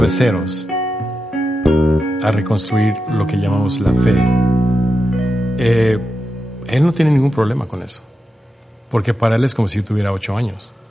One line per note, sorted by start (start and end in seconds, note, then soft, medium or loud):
0.00 0.32 D#3 medium
0.00 0.37 F#3 medium
0.00 1.65 A#4 soft
0.07 1.33 C#4 soft
0.38 0.94 F#3 soft
0.69 2.70 F#4 soft
1.00 1.59 A#2 medium
1.33 1.69 C#4 medium
1.66 1.96 D#2 medium
1.66 2.27 D#3 medium
1.66 3.83 A#4 medium
2.00 3.82 C#4 soft
2.33 2.99 F#3 soft
2.70 3.82 F#4 soft
3.08 3.47 D#3 soft
3.47 3.88 C#3 soft
3.86 7.21 B1 medium
3.86 7.37 B2 soft
3.97 7.47 F#3 soft
4.06 5.12 D#4 soft
4.17 5.18 F#4 soft
4.26 5.13 B4 soft
5.13 8.52 B4 soft
5.19 8.58 D#5 soft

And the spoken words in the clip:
de ceros a reconstruir lo que llamamos la fe, eh, Él no tiene ningún problema con eso. Porque para Él es como si yo tuviera ocho años.